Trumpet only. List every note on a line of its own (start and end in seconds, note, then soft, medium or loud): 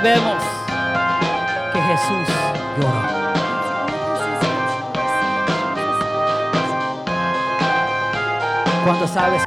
2.85 3.09 C5 medium
3.13 3.36 A#4 medium
3.37 3.86 C5 medium
3.91 4.15 G4 medium
4.18 4.42 G#4 medium
4.44 4.80 C5 medium
4.97 5.46 C5 medium
5.49 5.74 C5 medium
5.76 6.51 G4 medium
6.55 6.92 C5 medium
7.08 7.57 C5 medium
7.61 8.10 C5 medium
8.15 8.39 G#4 medium
8.41 8.65 A#4 medium
8.66 9.04 C5 medium
9.20 9.45 C5 medium